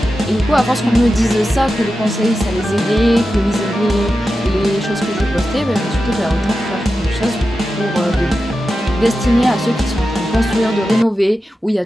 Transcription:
0.03 0.22 C3 medium
0.03 0.22 C4 loud
0.03 kick loud
0.20 snare loud
0.20 crash medium
0.24 0.38 G2 medium
0.40 0.59 G2 medium
0.40 0.59 G3 loud
0.40 kick loud
0.58 0.95 A#2 medium
0.58 0.96 A#3 loud
0.58 snare loud
0.58 crash medium
0.95 1.15 G2 loud
0.95 1.15 G3 loud
0.95 kick loud
0.95 snare loud
0.95 crash medium
1.14 1.51 A#2 loud
1.14 1.52 A#3 loud
1.14 kick loud
1.31 snare loud
1.31 crash medium
1.50 1.70 F2 medium
1.50 kick loud
1.55 1.71 F3 loud
1.68 2.06 A#2 loud
1.68 2.06 A#3 loud
1.68 snare loud
1.68 crash medium
2.05 2.43 F2 loud
2.05 2.44 F3 loud
2.05 snare medium
2.23 snare loud
2.41 2.60 G2 loud
2.41 kick loud
2.41 snare loud
2.41 crash medium
2.45 2.62 G3 loud
2.59 2.76 G2 medium
2.59 2.61 F#4 medium
2.64 2.79 D4 medium
2.64 2.80 G4 medium
2.78 2.95 D3 medium
2.78 2.96 D4 loud
2.78 2.95 D4 medium
2.78 2.96 G4 medium
2.78 snare loud
2.78 crash medium
2.96 3.15 C3 medium
2.96 3.15 C4 medium
2.96 3.14 D4 medium
2.96 3.16 G4 medium
2.96 kick loud
3.15 3.30 G2 medium
3.15 3.31 B3 medium
3.15 3.32 E4 medium
3.15 snare loud
3.15 crash medium
3.33 3.53 G2 loud
3.33 3.53 G3 loud
3.33 3.51 B3 medium
3.33 3.52 E4 medium
3.33 kick loud
3.52 3.89 A#2 medium
3.52 3.91 A#3 loud
3.52 3.71 B3 medium
3.52 3.72 E4 medium
3.52 snare loud
3.52 crash medium
3.73 3.88 A#3 medium
3.73 3.87 D4 medium
3.88 4.08 G2 loud
3.88 4.09 G3 loud
3.88 4.07 A#3 medium
3.88 4.07 D4 medium
3.88 kick loud
3.88 snare loud
3.88 crash medium
4.08 4.45 A#2 medium
4.08 4.26 A#3 medium
4.08 4.46 A#3 medium
4.08 4.27 D4 medium
4.08 kick loud
4.27 4.64 D4 medium
4.27 snare loud
4.27 crash medium
4.43 4.63 F2 loud
4.43 4.63 F3 loud
4.43 kick loud
4.61 4.99 D3 medium
4.61 5.00 D4 loud
4.61 snare loud
4.61 crash medium
4.83 5.01 G4 medium
5.01 5.19 G2 medium
5.01 5.20 G3 loud
5.01 5.20 E4 medium
5.01 snare loud
5.01 crash medium
5.17 5.37 C3 medium
5.17 5.38 C4 loud
5.17 5.19 F#4 medium
5.17 5.38 G4 loud
5.17 kick loud
5.37 5.56 G2 medium
5.37 5.56 G3 loud
5.37 5.56 E4 loud
5.37 kick loud
5.37 snare loud
5.37 crash medium
5.56 5.72 G2 medium
5.56 5.74 D4 medium
5.75 5.93 D3 medium
5.75 6.82 G3 medium
5.75 6.83 B3 loud
5.75 5.94 D4 loud
5.75 snare loud
5.75 crash medium
5.94 6.12 C3 medium
5.94 6.12 C4 loud
5.94 kick loud
6.12 6.27 G2 medium
6.12 snare loud
6.12 crash medium
6.31 6.49 G2 loud
6.31 6.49 G3 loud
6.31 kick loud
6.49 6.85 A#2 loud
6.49 6.85 A#3 loud
6.49 snare loud
6.49 crash medium
6.86 7.04 G2 medium
6.86 7.04 G3 loud
6.86 kick loud
6.86 snare loud
6.86 crash medium
7.04 7.41 A#2 medium
7.04 7.41 A#3 loud
7.04 kick loud
7.23 snare loud
7.23 crash medium
7.40 7.59 F2 medium
7.40 7.59 F3 loud
7.40 kick loud
7.59 7.95 D3 medium
7.59 7.96 D4 loud
7.59 snare loud
7.59 crash medium
7.80 7.97 G4 medium
7.95 8.13 G2 loud
7.95 8.14 G3 loud
7.95 8.15 E4 medium
7.95 snare loud
7.95 crash medium
8.13 8.29 C3 medium
8.13 8.30 C4 loud
8.13 8.15 F#4 medium
8.13 kick loud
8.17 8.34 G4 loud
8.30 8.49 C3 loud
8.30 8.50 C4 loud
8.30 8.50 E4 medium
8.30 kick loud
8.30 snare loud
8.30 crash medium
8.51 8.66 C3 medium
8.51 8.70 D4 medium
8.69 8.87 G3 loud
8.69 9.77 G3 medium
8.69 9.77 C4 loud
8.69 8.88 G4 loud
8.69 snare loud
8.69 crash medium
8.87 9.05 F3 loud
8.87 9.06 F4 loud
8.87 kick loud
9.06 9.21 C3 medium
9.06 snare loud
9.06 crash medium
9.23 9.42 C3 medium
9.23 9.42 C4 loud
9.23 kick loud
9.43 9.78 D#3 medium
9.43 9.80 D#4 loud
9.43 snare loud
9.43 crash medium
9.79 9.97 C3 medium
9.79 9.98 C4 loud
9.79 kick loud
9.79 snare loud
9.79 crash medium
9.98 10.35 D#3 medium
9.98 10.35 D#4 loud
9.98 10.34 A#4 loud
9.98 kick loud
10.16 snare loud
10.16 crash medium
10.34 10.53 A#2 medium
10.34 10.54 A#3 loud
10.34 10.52 G4 medium
10.34 kick loud
10.50 10.90 G3 loud
10.50 10.90 G4 loud
10.50 10.53 A4 medium
10.50 snare loud
10.50 crash medium
10.55 10.71 A#4 loud
10.68 10.71 A4 medium
10.68 10.90 A#4 medium
10.89 11.02 C3 loud
10.89 11.02 C4 loud
10.89 11.02 C5 loud
10.89 snare loud
10.89 crash medium

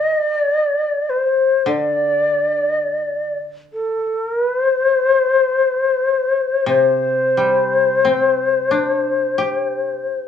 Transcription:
0.00 0.03 D5 medium
0.00 0.26 D#5 medium
0.26 1.11 D5 medium
1.09 1.70 C5 medium
1.66 5.04 D3 soft
1.66 3.40 D5 medium
3.73 4.20 A4 medium
4.20 4.42 A#4 medium
4.42 4.64 B4 medium
4.64 6.65 C5 medium
6.66 10.04 C3 soft
6.66 10.27 C5 medium
7.37 10.06 G3 soft
8.05 10.27 C4 soft
8.71 10.27 D4 soft
9.38 10.27 G4 soft

